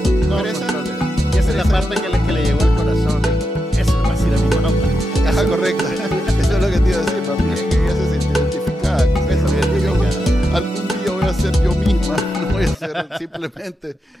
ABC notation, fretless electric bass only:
X:1
M:4/4
L:1/16
Q:1/4=94
K:D
V:1 name="Fretless electric bass" clef=bass
z D,, z4 z D,,3 D,, z2 A,,, B,,, A,,, | A,,,4- A,,, z2 A,,,3 A,,,4 E,,, z | z A,,, z4 z A,,,3 A,,, z3 E,, z | D,,4- D,, z2 D,,3 D,,4 A,,, z |
z D,, z4 z D,,3 z4 A,,, D,, |]